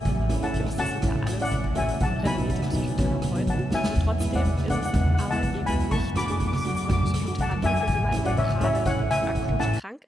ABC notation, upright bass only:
X:1
M:4/4
L:1/16
Q:1/4=123
K:A
V:1 name="Upright bass" clef=bass
A,,,3 A,,,3 A,,2 A,,,2 z3 A,,, A,,, z | B,,,3 B,,,3 B,,2 B,,,2 A,,2 G,,2 F,,2 | E,,3 E,,3 E,2 E,,2 z3 E,, C,, z | F,,3 F,,3 F,2 F,,2 z3 F,, F,, z |
A,,,3 A,,,3 A,,2 A,,,2 z3 A,,, A,,, z |]